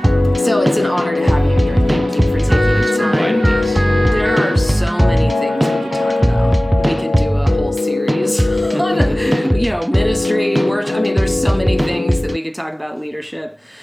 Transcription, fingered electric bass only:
X:1
M:4/4
L:1/16
Q:"Swing 16ths" 1/4=97
K:G#m
V:1 name="Fingered electric bass" clef=bass
F,,,2 z6 F,,,2 z4 =G,,,2 | G,,,2 z6 F,,,2 z4 G,,, z | A,,,2 z6 A,,,2 z4 =G,,,2 | z16 |
z16 |]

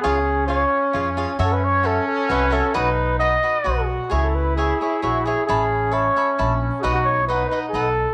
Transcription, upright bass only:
X:1
M:3/4
L:1/8
Q:1/4=133
K:C#m
V:1 name="Upright bass" clef=bass
C,,4 ^E,,2 | F,,4 =C,,2 | B,,,4 B,,,2 | C,,4 ^A,,,2 |
A,,,4 ^A,,,2 | B,,,4 B,,,2 |]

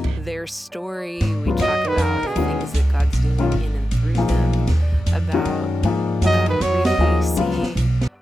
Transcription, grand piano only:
X:1
M:3/4
L:1/8
Q:"Swing" 1/4=156
K:Fm
V:1 name="Grand piano"
z6 | [K:G#dor] z [C,F,B,E] z4 | [D,G,CF] z4 [D,G,CE] | z3 [E,A,DG]3 |
z3 [D,G,CF]3 | [E,A,DG]2 [E,A,DG] z3 | [E,A,DG]2 [C,F,B,E] z3 |]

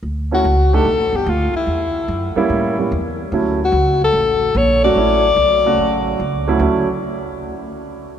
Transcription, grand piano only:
X:1
M:4/4
L:1/8
Q:"Swing" 1/4=146
K:D
V:1 name="Grand piano"
z [A,CEF] z [A,D_EG] z4 | z3 [G,_B,CE]2 [G,B,CE] z2 | [F,A,CE] z6 [F,A,CF] | [F,A,CE] z2 [C,F,A,F]3 z [D,,F,A,CE] |
[F,A,CE] z6 z |]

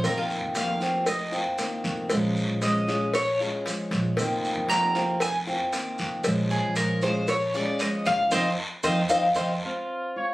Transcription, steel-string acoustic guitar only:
X:1
M:4/4
L:1/8
Q:1/4=116
K:Bbm
V:1 name="Steel-string acoustic guitar"
[E,B,CF]2 [E,B,CF] [B,CF] z [B,CF] [E,B,CF]2 | [F,A,DF]2 [F,A,DF] [A,DF] z [A,DF] [F,A,DF]2 | [E,B,CF]2 [E,B,CF] [B,CF] z [B,CF] [E,B,CF]2 | [F,A,DF]2 [F,A,DF] [A,DF] z [A,DF] [F,A,DF]2 |
[CEF] z [CEF] [CEF] [CEF] z3 |]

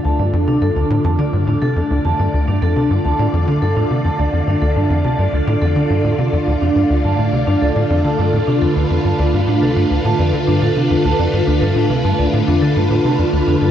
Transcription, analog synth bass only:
X:1
M:4/4
L:1/16
Q:1/4=105
K:Ddor
V:1 name="Analog synth bass" clef=bass
D,, G,, F,, C, G,, D,, A,, F,, D, G,, A,, C, F,, D,, F,, G,, | D,, G,, F,, C, G,, D,, A,, F,, D, G,, A,, C, F,, D,, F,, G,, | D,, G,, F,, C, G,, D,, A,, F,, D, G,, A,, C, F,, D,, F,, G,, | D,, G,, A,, C, G,, D,, A,, F,, D, G,, A,, C, F,, D,, F,, G,, |
D,, G,, A,, C, G,, D,, A,, F,, D, G,, A,, C, F,, D,, F,, G,, | D,, G,, A,, C, G,, D,, A,, F,, D, G,, A,, C, F,, D,, F,, G,, |]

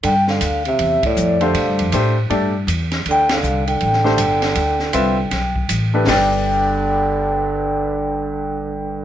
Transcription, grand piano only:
X:1
M:4/4
L:1/8
Q:"Swing" 1/4=159
K:Gmix
V:1 name="Grand piano"
z6 z [A,DGc]- | [A,DGc]2 [A,DGc] z [A,DGd] z3 | z4 z [A,DGc] z2 | z2 [CFBe] z4 [A,DGB] |
[G,,G,DBd]8- | [G,,G,DBd]8 |]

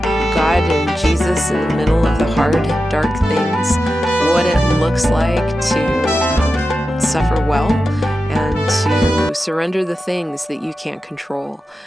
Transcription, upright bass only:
X:1
M:4/4
L:1/8
Q:1/4=180
K:G
V:1 name="Upright bass" clef=bass
A,,,3 E,,3 D,,2- | D,,3 A,,,2 A,,, G,,,2- | G,,,3 G,,3 E,,2- | E,,3 B,,,3 A,,,2- |
A,,,3 E,,3 D,,2- | D,,3 A,,,3 G,,,2- | G,,,3 G,,3 E,,2 |]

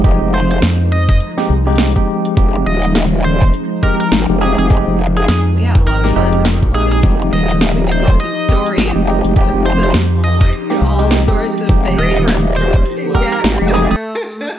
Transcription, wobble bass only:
X:1
M:4/4
L:1/16
Q:"Swing 16ths" 1/4=103
K:Fm
V:1 name="Wobble bass" clef=bass
F,,, F,,,3 z12 | F,,,2 E,,,6 z4 A,,, F,,,2 F,,,- | F,,, F,,,3 z12 | F,,,2 E,,,6 z4 A,,, F,,,2 F,,,- |
F,,, F,,,3 z12 | F,,,2 E,,,6 z4 A,,, F,,,2 F,,, |]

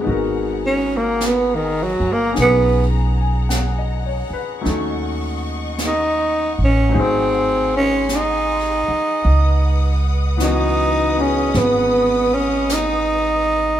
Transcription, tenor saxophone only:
X:1
M:4/4
L:1/16
Q:"Swing" 1/4=52
K:G#m
V:1 name="Tenor saxophone"
z2 C A, B, D, F, A, B,2 z6 | z4 D2 C2 ^B,2 C2 D4- | D2 z2 D2 C2 B,2 C2 D4 |]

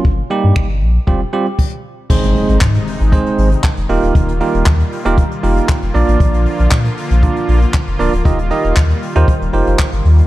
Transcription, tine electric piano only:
X:1
M:4/4
L:1/16
Q:1/4=117
K:Fmix
V:1 name="Tine electric piano"
z2 [G,B,EG]3 z3 [G,CFG] z [G,CFG] z4 z | [K:Eb] [A,CEAc]4 z4 [A,CEAc]3 z3 [B,EFGB]2- | [B,EFGB] z [B,EFGB]2 z3 [B,EFGB] z2 [B,EFGB]3 z [B,DFBd]2- | [B,DFBd]4 z4 [B,DFBd]3 z3 [B,DFBd] z |
[EFGBe] z [EFGBe]2 z3 [EFGBc] z2 [EFGBc]3 z3 |]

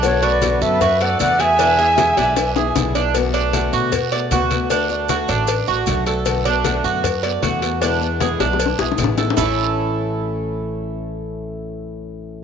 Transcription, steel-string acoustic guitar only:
X:1
M:4/4
L:1/8
Q:1/4=154
K:A
V:1 name="Steel-string acoustic guitar"
[B,,D,A,B,F] [A,B,F] [B,,D,A,B,F]2 z [A,B,F] [B,,D,A,B,F] [A,B,F] | [B,,D,G,B,E] [G,B,E] [B,,D,G,B,E]2 z [G,B,E] [B,,D,G,B,E] [G,B,E] | [B,,D,A,B,F] [A,B,F] [B,,D,A,B,F]2 z [A,B,F] [B,,D,A,B,F] [A,B,F] | [D,A,DF] [A,DF] [D,A,DF]2 z [A,DF] [D,A,DF] [A,DF] |
[B,,D,A,B,F] [A,B,F] [B,,D,A,B,F]2 z [A,B,F] [B,,D,A,B,F] [A,B,F] | [B,,D,G,B,E] [G,B,E] [B,,D,G,B,E]2 z [G,B,E] [B,,D,G,B,E] [G,B,E] | [A,,E,A,CE]8- | [A,,E,A,CE]8 |]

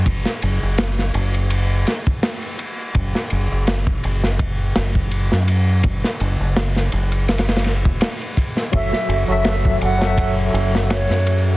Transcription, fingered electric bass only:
X:1
M:4/4
L:1/16
Q:"Swing 16ths" 1/4=83
K:F#m
V:1 name="Fingered electric bass" clef=bass
F,,, z F,,, F,,,3 F,,,4 z6 | F,,, z F,,, F,,,3 F,,,4 F,,,3 F,,3 | F,,, z F,,, F,,,3 F,,,4- F,,, E,,, z4 | F,,, z F,,, F,,,3 F,,,4 F,,,3 F,,3 |]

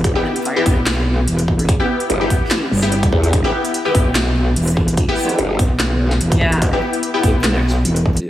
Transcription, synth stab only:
X:1
M:4/4
L:1/16
Q:"Swing 16ths" 1/4=146
K:Em
V:1 name="Synth stab"
z [B,EG]4 [B,EG] z8 z2 | z [B,EG]4 [B,EG] z4 z [B,EG] z4 | z [B,EG]4 [B,EG] z8 z2 | z [B,EG]4 z8 z3 |
z [B,EG]4 [B,EG] z8 z2 |]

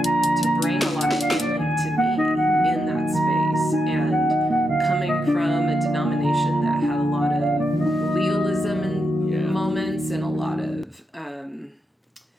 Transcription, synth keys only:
X:1
M:4/4
L:1/8
Q:1/4=155
K:Ebm
V:1 name="Synth keys"
[=D,B,=d] D, B, =D D, D, d B, | E, E, B, E E, E, e B, | E, E, B, E E, E, e B, | =D, D, B, =D D, D, =d B, |
=D, D, B, =D D, D, =d B, | [E,G,B,E]8- | [E,G,B,E]8 |]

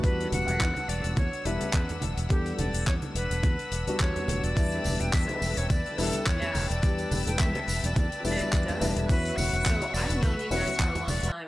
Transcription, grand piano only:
X:1
M:4/4
L:1/16
Q:"Swing 16ths" 1/4=106
K:Edor
V:1 name="Grand piano"
[G,B,DF]8- [G,B,DF]2 [G,B,DE] z4 z | [G,B,DA]8- [G,B,DA]2 z [G,B,DF]4- [G,B,DF] | [G,B,DE]8- [G,B,DE]2 [G,B,DE] z4 z | [G,B,DG]8- [G,B,DG]2 [G,B,DE]4 [G,B,DE]2 |
[F,B,CE]8- [F,B,CE]2 [F,B,CE] z4 z |]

